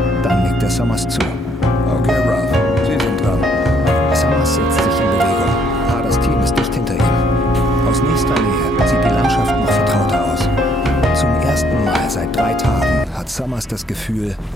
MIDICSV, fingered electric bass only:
0, 0, Header, 1, 3, 480
1, 0, Start_track
1, 0, Tempo, 895522
1, 153, Time_signature, 4, 2, 24, 8
1, 6989, End_track
2, 0, Start_track
2, 0, Title_t, "Fingered electric bass"
2, 0, Program_c, 0, 33
2, 0, Note_on_c, 0, 34, 82
2, 119, Note_off_c, 0, 34, 0
2, 163, Note_on_c, 0, 34, 86
2, 857, Note_off_c, 0, 34, 0
2, 877, Note_on_c, 0, 34, 87
2, 1369, Note_off_c, 0, 34, 0
2, 1369, Note_on_c, 0, 44, 81
2, 1565, Note_off_c, 0, 44, 0
2, 1738, Note_on_c, 0, 32, 84
2, 1823, Note_off_c, 0, 32, 0
2, 1964, Note_on_c, 0, 37, 74
2, 2056, Note_off_c, 0, 37, 0
2, 2079, Note_on_c, 0, 39, 102
2, 2800, Note_off_c, 0, 39, 0
2, 2800, Note_on_c, 0, 37, 99
2, 3203, Note_off_c, 0, 37, 0
2, 3280, Note_on_c, 0, 36, 97
2, 3480, Note_off_c, 0, 36, 0
2, 3757, Note_on_c, 0, 34, 97
2, 3958, Note_off_c, 0, 34, 0
2, 4000, Note_on_c, 0, 34, 96
2, 4695, Note_off_c, 0, 34, 0
2, 4715, Note_on_c, 0, 34, 87
2, 5200, Note_on_c, 0, 44, 88
2, 5208, Note_off_c, 0, 34, 0
2, 5400, Note_off_c, 0, 44, 0
2, 5573, Note_on_c, 0, 32, 90
2, 5661, Note_off_c, 0, 32, 0
2, 5813, Note_on_c, 0, 37, 89
2, 5901, Note_off_c, 0, 37, 0
2, 5919, Note_on_c, 0, 39, 95
2, 6322, Note_off_c, 0, 39, 0
2, 6782, Note_on_c, 0, 36, 76
2, 6989, Note_off_c, 0, 36, 0
2, 6989, End_track
3, 0, Start_track
3, 0, Title_t, "Muted fingered electric bass strokes"
3, 1604, Note_on_c, 9, 29, 43
3, 1658, Note_off_c, 9, 29, 0
3, 5440, Note_on_c, 9, 29, 45
3, 5493, Note_off_c, 9, 29, 0
3, 6643, Note_on_c, 9, 29, 41
3, 6696, Note_off_c, 9, 29, 0
3, 6989, End_track
0, 0, End_of_file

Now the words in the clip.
Dann nickt er Summers zu. Okay, Ralph, Sie sind dran. Summers setzt sich in Bewegung. Harders Team ist dicht hinter ihm. Aus nächster Nähe sieht die Landschaft noch vertrauter aus. Zum ersten Mal seit drei Tagen hat Summers das Gefühl,